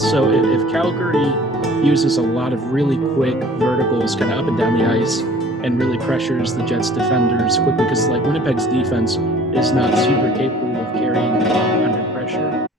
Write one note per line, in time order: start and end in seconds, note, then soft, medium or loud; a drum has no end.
0.03 1.62 E3 medium
0.03 0.23 B3 medium
0.03 1.43 E4 medium
0.03 0.23 A4 medium
0.23 1.22 B3 medium
0.23 0.33 G4 medium
0.33 0.43 A4 medium
0.43 0.73 B4 medium
0.73 0.83 G4 medium
0.83 1.62 B2 medium
0.83 1.13 B4 loud
1.13 1.24 A4 medium
1.23 1.60 B3 medium
1.23 1.53 G4 medium
1.43 3.04 E4 soft
1.54 1.64 F#4 medium
1.62 2.82 E3 medium
1.62 2.23 A4 medium
1.82 3.19 B3 medium
2.23 2.61 G4 medium
2.42 3.01 B2 medium
2.62 3.41 G4 soft
2.82 3.02 E3 medium
3.01 3.21 D#3 medium
3.21 3.41 C3 medium
3.41 4.40 E3 medium
3.41 3.60 G4 medium
3.61 3.80 A4 medium
3.80 3.99 G4 medium
4.00 4.78 G2 medium
4.00 4.20 G4 loud
4.21 4.60 B4 loud
4.40 4.99 E3 medium
4.61 4.99 A4 medium
4.80 5.00 C3 medium
4.80 5.40 G4 medium
5.00 5.99 E3 medium
5.00 5.19 A4 medium
5.19 5.40 B4 medium
5.40 5.80 A4 medium
5.59 5.99 C3 medium
5.80 6.00 B4 loud
5.99 6.58 E3 medium
5.99 6.40 C5 loud
6.39 6.59 B2 medium
6.59 7.56 E3 medium
6.59 6.79 F#4 medium
6.80 6.99 G4 medium
6.99 7.38 F#4 loud
7.18 7.98 F#2 medium
7.39 7.78 F#4 loud
7.58 8.16 E3 medium
7.78 8.24 A4 medium
7.98 8.18 B2 medium
8.17 9.15 E3 medium
8.24 8.57 G4 medium
8.37 9.54 B3 soft
8.57 9.56 F#4 medium
8.76 9.56 F#2 medium
8.97 9.36 E4 soft
9.16 9.55 E3 medium
9.37 9.54 E4 soft
9.55 9.75 B2 medium
9.55 9.75 F#3 medium
9.55 9.75 B3 medium
9.55 9.75 D#4 medium
9.55 9.74 F#4 medium
9.76 9.81 B3 medium
9.76 9.82 D#4 medium
9.76 9.82 F#4 medium
9.82 9.85 F#3 medium
9.82 9.86 B3 medium
9.82 9.86 D#4 medium
9.82 9.87 F#4 medium
9.87 9.90 F#3 medium
9.87 9.90 B3 medium
9.87 9.91 D#4 medium
9.87 9.91 F#4 medium
9.91 9.95 F#3 medium
9.91 9.95 B3 medium
9.91 9.95 D#4 medium
9.91 9.96 F#4 medium
9.96 10.15 B2 medium
9.96 10.15 F#3 medium
9.96 10.15 B3 medium
9.96 10.15 D#4 medium
9.96 10.14 F#4 loud
10.15 10.34 B3 soft
10.15 10.34 D#4 soft
10.15 10.34 F#4 medium
10.35 muted nylon-string guitar stroke medium
10.74 10.93 F#3 medium
10.74 10.93 B3 medium
10.74 10.94 D#4 medium
10.74 10.93 F#4 medium
10.94 11.14 B3 soft
10.94 11.13 D#4 soft
10.94 11.13 F#4 medium
11.14 11.33 B2 medium
11.14 11.33 F#3 medium
11.14 11.33 B3 medium
11.14 11.33 D#4 medium
11.14 11.32 F#4 medium
11.33 11.39 B3 soft
11.33 11.40 D#4 medium
11.33 11.40 F#4 medium
11.40 11.43 F#3 medium
11.40 11.43 B3 medium
11.40 11.44 D#4 medium
11.40 11.44 F#4 medium
11.44 11.48 F#3 medium
11.44 11.48 B3 medium
11.44 11.49 D#4 medium
11.44 11.49 F#4 medium
11.49 11.53 F#3 medium
11.49 11.53 B3 medium
11.49 11.53 D#4 medium
11.49 11.53 F#4 medium
11.54 11.73 B2 medium
11.54 11.73 F#3 medium
11.54 11.73 B3 loud
11.54 11.73 D#4 loud
11.54 11.71 F#4 medium
11.73 11.92 B3 soft
11.73 11.92 D#4 medium
11.73 11.92 F#4 medium
11.93 muted nylon-string guitar stroke medium
12.32 12.51 F#3 medium
12.32 12.52 B3 medium
12.32 12.52 D#4 medium
12.32 12.50 F#4 medium
12.52 12.67 B3 soft
12.52 12.67 D#4 soft
12.52 12.67 F#4 medium